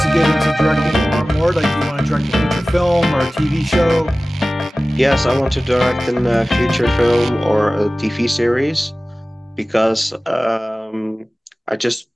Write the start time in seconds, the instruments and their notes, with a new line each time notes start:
Already playing: accordion D#5 G5
0.07 fingered electric bass D2
0.24 clean electric guitar A#3 D4 A#4, bombo rim, cowbell, high conga, short guiro
0.42 bombo rim, short guiro
0.59 fingered electric bass D2, bombo rim, cowbell, long guiro
0.77 high timbale
0.93 fingered electric bass G1, clean electric guitar A#3 D4 G4, bombo low, bombo rim, cowbell, high conga, low conga, low timbale, short guiro
1.12 bombo rim, low timbale, short guiro
1.29 fingered electric bass G1, bombo low, bombo rim, high timbale, long guiro
1.63 clean electric guitar A#3 D4 G4, bombo rim, high conga, high timbale, short guiro
1.81 bombo rim, high timbale, short guiro
1.99 fingered electric bass D2, bombo rim, high timbale, long guiro
2.15 high conga
2.33 fingered electric bass A#1, clean electric guitar A#3 D4 A4, bombo low, bombo rim, high conga, high timbale, low timbale, short guiro
2.51 bombo rim, high timbale, short guiro
2.67 fingered electric bass F1, bombo low, bombo rim, high timbale, long guiro
3.03 clean electric guitar C4 F4 A4, bombo rim, high conga, high timbale, short guiro
3.20 bombo rim, high timbale, short guiro
3.37 fingered electric bass C2, bombo rim, high timbale, long guiro
3.72 fingered electric bass A1, clean electric guitar C4 F4 A4, bombo low, bombo rim, high conga, high timbale, low timbale, short guiro
3.90 bombo rim, high timbale, short guiro
4.08 fingered electric bass G1, bombo low, bombo rim, long guiro
4.42 clean electric guitar D4 G4 A#4, bombo rim, high conga, short guiro
4.60 bombo rim, short guiro
4.77 fingered electric bass D2, bombo rim, long guiro
5.11 fingered electric bass G1, clean electric guitar D4 G4 A#4, bombo low, bombo rim, high conga, short guiro
5.28 bombo rim, short guiro
5.46 fingered electric bass F1, bombo low, bombo rim, long guiro
5.81 clean electric guitar C4 F4 A4, bombo rim, high conga, short guiro
5.99 bombo rim, short guiro
6.17 fingered electric bass C2, bombo rim, long guiro
6.34 high conga
6.51 fingered electric bass A1, clean electric guitar C4 F4 C5, bombo low, bombo rim, high conga, short guiro
6.69 bombo rim, low conga, short guiro
6.83 fingered electric bass G1, clean electric guitar D4 G4, bombo low, low conga, long guiro
6.88 clean electric guitar A#4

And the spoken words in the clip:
to get into directing more and more? Like, do you want to direct a feature film or a TV show? Yes, I want to direct in a future film or a TV series because um, I just